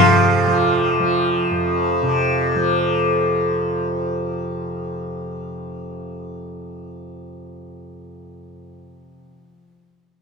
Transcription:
0.00 1.50 F2 medium
0.00 2.03 C3 medium
0.00 0.47 F3 medium
0.00 1.32 F3 medium
0.47 0.99 F3 medium
0.99 2.55 F3 medium
1.51 8.66 F2 medium
2.03 9.18 C3 medium
2.55 9.56 F3 medium

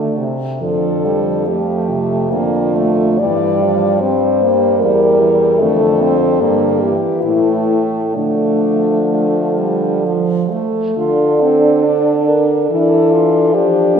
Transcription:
0.00 0.19 D3 soft
0.00 0.24 D3 soft
0.00 0.24 A3 soft
0.00 0.17 F#4 soft
0.18 0.61 C3 soft
0.61 3.16 F2 soft
0.61 1.43 D3 soft
0.61 1.07 F3 soft
0.61 1.50 A4 medium
1.05 1.47 G3 soft
1.48 1.91 F3 soft
1.48 2.33 A3 soft
1.48 2.32 G4 medium
1.90 2.33 C3 soft
2.31 3.20 D3 soft
2.31 2.77 A#3 soft
2.31 3.20 F4 medium
2.75 3.20 A3 soft
3.19 4.83 G2 medium
3.19 3.63 E3 soft
3.19 4.03 G3 soft
3.19 4.02 D5 medium
3.62 4.03 F3 soft
4.00 4.80 G3 soft
4.00 4.44 C4 soft
4.00 4.79 C5 medium
4.43 4.83 A#3 soft
4.79 5.62 E2 soft
4.79 5.22 G3 soft
4.79 5.64 G3 soft
4.79 5.61 A#4 medium
5.20 5.62 E3 medium
5.60 6.42 F2 medium
5.60 6.40 D3 soft
5.60 6.03 A3 soft
5.60 6.82 A4 medium
6.02 6.43 C4 soft
6.41 6.96 G2 soft
6.41 6.84 D3 soft
6.41 6.96 A#3 soft
6.80 7.84 E3 soft
6.80 7.24 G4 medium
7.23 8.18 A2 soft
7.23 8.12 A3 soft
7.23 7.83 E4 medium
8.14 10.64 D3 soft
8.14 10.60 F3 soft
8.14 9.00 A3 soft
8.14 10.01 D4 medium
9.10 9.59 A3 soft
9.58 10.07 G3 soft
10.06 10.53 F3 soft
10.52 10.97 A3 soft
10.52 12.29 A4 medium
10.97 12.66 D3 medium
10.97 12.67 D4 medium
10.97 11.43 F4 medium
11.41 11.86 C4 soft
11.85 12.70 D4 soft
12.28 12.68 A#4 medium
12.69 13.56 E3 soft
12.69 13.53 D4 soft
12.69 13.13 E4 medium
12.69 13.56 A4 medium
13.12 13.56 F4 medium
13.54 13.99 F3 medium
13.54 13.99 D4 medium
13.54 13.98 D4 medium
13.54 13.99 G4 medium

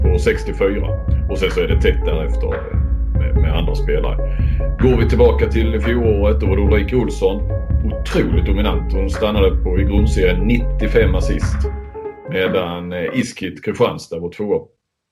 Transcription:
0.05 0.79 G#1 loud
0.05 0.34 G#4 loud
0.05 kick loud
0.36 0.45 A4 medium
0.46 0.64 G#4 medium
0.67 0.85 C5 medium
0.77 0.94 G#2 loud
0.88 1.27 C#5 medium
0.93 1.07 G#1 loud
1.08 1.68 G#1 loud
1.08 kick medium
1.29 1.68 C#5 medium
1.50 clap loud
1.70 2.10 A1 loud
1.70 2.00 G#4 loud
1.70 kick loud
2.01 2.10 A4 medium
2.11 2.44 A1 loud
2.11 2.29 G#4 medium
2.32 2.50 C5 medium
2.43 2.53 E2 loud
2.53 3.11 C#5 medium
2.53 clap loud
2.74 3.14 A1 loud
2.74 kick medium
3.15 3.35 A1 loud
3.15 3.33 C5 medium
3.15 kick loud
3.36 4.35 F#1 loud
3.36 3.65 G#4 loud
3.36 kick loud
3.67 3.76 A4 medium
3.78 3.95 G#4 medium
3.98 4.16 C5 medium
4.19 4.57 C#5 medium
4.39 4.72 F#1 loud
4.39 kick medium
4.60 4.99 C#5 medium
4.70 4.80 A1 loud
4.81 5.00 F#1 loud
4.81 kick loud
4.81 clap loud
4.91 clap medium
5.01 5.34 C#2 loud
5.01 5.31 G#4 loud
5.01 kick loud
5.01 closed hi-hat medium
5.22 closed hi-hat medium
5.32 5.42 C2 loud
5.32 5.41 A4 medium
5.42 6.02 C#2 loud
5.42 5.60 G#4 loud
5.42 closed hi-hat medium
5.63 5.81 C5 medium
5.84 6.43 C#5 medium
5.84 clap loud
6.05 6.45 C#2 loud
6.05 kick medium
6.05 closed hi-hat medium
6.15 closed hi-hat medium
6.46 6.66 C#2 loud
6.46 6.64 C5 medium
6.46 kick loud
6.46 closed hi-hat medium
6.67 7.41 G#1 loud
6.67 6.96 G#4 loud
6.67 kick loud
6.67 closed hi-hat medium
6.98 7.07 A4 medium
6.98 closed hi-hat medium
7.08 7.26 G#4 medium
7.29 7.47 C5 medium
7.39 7.56 G#2 loud
7.39 closed hi-hat medium
7.49 7.89 C#5 medium
7.49 closed hi-hat medium
7.55 7.70 G#1 loud
7.70 8.30 G#1 loud
7.70 kick medium
7.80 closed hi-hat medium
7.91 8.30 C#5 medium
8.12 clap loud
8.12 closed hi-hat medium
8.32 8.72 A1 loud
8.32 8.62 G#4 loud
8.32 kick loud
8.32 closed hi-hat medium
8.53 closed hi-hat medium
8.63 8.72 A4 medium
8.73 9.06 A1 loud
8.73 8.91 G#4 medium
8.73 closed hi-hat medium
8.94 9.12 C5 medium
9.05 9.15 E2 medium
9.15 9.73 C#5 medium
9.15 clap loud
9.36 9.76 A1 loud
9.36 kick medium
9.36 closed hi-hat medium
9.46 closed hi-hat medium
9.77 9.97 A1 loud
9.77 9.95 C5 medium
9.77 kick loud
9.77 closed hi-hat medium
9.98 10.97 F#1 loud
9.98 10.27 G#4 loud
9.98 kick loud
9.98 closed hi-hat medium
10.29 10.38 A4 medium
10.29 closed hi-hat medium
10.39 10.57 G#4 medium
10.60 10.78 C5 medium
10.70 closed hi-hat medium
10.81 11.20 C#5 medium
10.81 closed hi-hat medium
10.88 closed hi-hat medium
10.94 closed hi-hat medium
11.01 11.34 F#1 loud
11.01 kick medium
11.11 closed hi-hat medium
11.22 11.61 C#5 medium
11.32 11.42 A1 loud
11.43 11.63 C#2 loud
11.43 kick loud
11.43 clap loud
11.43 closed hi-hat medium
11.53 clap medium
11.63 11.93 G#4 loud
11.63 closed hi-hat medium
11.84 closed hi-hat medium
11.94 12.03 A4 medium
12.05 12.22 G#4 loud
12.05 closed hi-hat medium
12.25 12.43 C5 medium
12.46 13.05 C#5 medium
12.46 clap loud
12.67 closed hi-hat medium
12.77 closed hi-hat medium
13.08 13.23 C5 medium
13.08 cross-stick loud
13.08 closed hi-hat medium

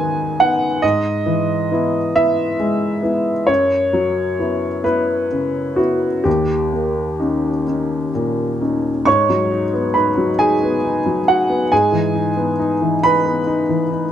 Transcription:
0.00 0.79 G#2 soft
0.00 0.65 D#3 soft
0.00 0.85 F#3 soft
0.00 0.41 B3 soft
0.00 0.41 D#4 soft
0.00 0.85 B4 medium
0.00 0.39 G#5 medium
0.40 0.80 B3 soft
0.40 0.80 D#4 soft
0.40 0.83 F#5 medium
0.82 3.45 G#2 soft
0.82 2.15 D#5 medium
1.26 1.97 E3 soft
1.71 2.11 B3 soft
1.71 2.12 E4 soft
2.15 2.55 B3 soft
2.15 2.55 E4 soft
2.15 3.49 E5 medium
2.60 3.31 G#3 soft
3.02 3.44 B3 soft
3.02 3.44 E4 soft
3.47 6.21 F#2 soft
3.47 4.84 C#5 medium
3.93 4.67 F#3 soft
4.39 4.81 B3 soft
4.39 4.81 E4 soft
4.84 5.27 B3 soft
4.84 5.27 E4 soft
4.84 5.78 B4 medium
5.31 6.07 C#3 soft
5.76 6.21 B3 soft
5.76 6.21 E4 soft
5.76 6.25 F#4 medium
6.24 9.02 D#2 soft
6.24 7.66 G4 medium
6.73 7.48 A#3 soft
7.20 7.63 C#4 soft
7.20 7.63 D#4 soft
7.67 8.10 C#4 soft
7.67 8.10 D#4 soft
8.15 8.89 A#2 soft
8.62 9.03 C#4 soft
8.62 9.03 D#4 soft
9.05 11.67 G#2 soft
9.05 9.91 C#5 medium
9.05 9.94 C#6 medium
9.29 9.64 F#3 soft
9.51 9.86 D#4 soft
9.73 10.08 B3 soft
9.94 10.30 D#4 soft
9.94 10.36 B4 soft
9.94 10.38 B5 medium
10.17 10.52 F#3 soft
10.39 10.74 D#4 soft
10.39 11.24 G#4 soft
10.39 11.27 G#5 medium
10.63 10.97 B3 soft
10.84 11.19 D#4 soft
11.06 11.41 F#3 soft
11.28 11.63 D#4 soft
11.28 11.69 F#4 soft
11.28 11.72 F#5 medium
11.50 11.71 B3 soft
11.72 14.12 G#2 soft
11.72 13.01 G#4 soft
11.72 13.04 G#5 medium
11.92 12.28 E3 soft
12.15 12.51 D#4 soft
12.37 12.73 B3 soft
12.59 12.95 D#4 soft
12.81 13.17 E3 soft
13.03 13.39 D#4 soft
13.03 14.12 B4 medium
13.03 14.12 B5 medium
13.25 13.61 B3 soft
13.47 13.83 D#4 soft
13.69 14.05 E3 soft
13.91 14.12 D#4 soft

